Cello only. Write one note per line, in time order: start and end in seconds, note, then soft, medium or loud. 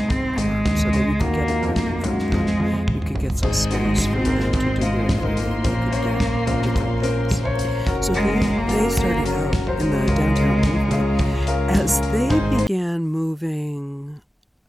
0.00 0.11 G#3 medium
0.10 0.39 C4 loud
0.37 1.21 G#3 loud
1.20 1.75 A#3 loud
1.76 2.05 A#3 medium
2.04 3.15 G#3 medium
3.72 4.15 G#3 medium
4.13 4.54 C4 medium
4.55 4.80 C4 medium
4.82 5.21 G#3 medium
5.24 5.40 G#3 medium
5.39 7.60 A#3 medium
8.15 8.59 G#3 loud
8.57 8.97 A#3 loud
8.97 9.25 A#3 loud
9.24 9.64 F#3 medium
9.64 9.82 F#3 medium
9.81 12.03 G#3 medium
12.53 12.61 A#3 medium
12.59 12.67 G#3 medium